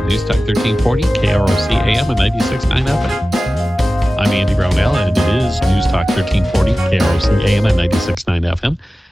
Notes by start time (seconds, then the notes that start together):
Already playing: G#1 G#2 C4 D#4 G#4 C5
0.10 A#4, closed hi-hat, tambourine
0.32 G#4, kick, closed hi-hat
0.55 C4 D#4 G#4 C5, snare, closed hi-hat, tambourine
0.68 muted fingered electric bass stroke
0.78 G1 A#4, kick, closed hi-hat
1.02 G#1 C4 D#4 G#4 C5, kick, closed hi-hat, tambourine
1.16 snare
1.25 C4 D#4 G#4 D#5, closed hi-hat
1.35 C2
1.47 D#2 C4 D#4 F4 G#4 A#4 C5, snare, closed hi-hat, tambourine
1.65 G#5
1.71 F1 C4 F4 G#4 C5 F5, kick, closed hi-hat
1.94 closed hi-hat, tambourine
2.17 kick, closed hi-hat
2.40 C4 F4 G#4 C5, snare, closed hi-hat, tambourine
2.52 muted fingered electric bass stroke
2.63 F1, kick, closed hi-hat
2.75 snare
2.81 G#5
2.86 G#1 C4 F4 G#4 A#4, closed hi-hat, tambourine
2.91 C5 F5
2.99 C2, snare
3.09 C4 F4 G#4, closed hi-hat
3.22 F2
3.32 C4 F4 G#4 C5 D#5, muted fingered electric bass stroke, snare, closed hi-hat, tambourine
3.46 C2
3.56 F2 F5, closed hi-hat
3.78 G#1 G#2 C4 D#4 G#4 C5, kick, closed hi-hat, tambourine
4.02 D#5, kick, closed hi-hat
4.24 C4 D#4 G#4 C5, snare, closed hi-hat, tambourine
4.37 muted fingered electric bass stroke
4.48 C2, kick, closed hi-hat
4.59 snare
4.70 D#2 C4 D#4 G#4 B4, kick, closed hi-hat, tambourine
4.74 C5 D#5
4.84 snare
4.93 C4 D#4 G#4, closed hi-hat
5.06 G#2
5.15 D#2 C4 D#4 G#4 C5, snare, closed hi-hat, tambourine
5.40 D#1 F5, closed hi-hat
5.61 F#1 C#4 F#4 A#4 C#5 F#5, kick, closed hi-hat, tambourine
5.84 kick, closed hi-hat
6.07 C#4 F#4 A4 A#4 C#5 D#5, snare, closed hi-hat, tambourine
6.12 A#4 D#5
6.20 muted fingered electric bass stroke
6.30 A#1, kick, closed hi-hat
6.43 snare
6.53 C#2 C#4 F#4 A#4 C#5, kick, closed hi-hat, tambourine
6.67 snare
6.77 F#2 A#3 C#4 F#4, closed hi-hat
6.99 C#2 C4 C#4 D#4 F#4 G#4 A#4 C#5, snare, closed hi-hat, tambourine
7.22 G#1 G#2 C4 D#4 G#4 A#4, kick, open hi-hat
7.27 A#4 C5
7.41 B4
7.46 C5, closed hi-hat, tambourine
7.69 kick, closed hi-hat
7.92 C4 D#4 G#4 C5 D#5, snare, closed hi-hat, tambourine
8.04 muted fingered electric bass stroke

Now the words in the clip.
News Talk 1340, KROC AM and 96.9 FM. I'm Andy Brownell, and it is News Talk 1340, KROC AM and 96.9 FM.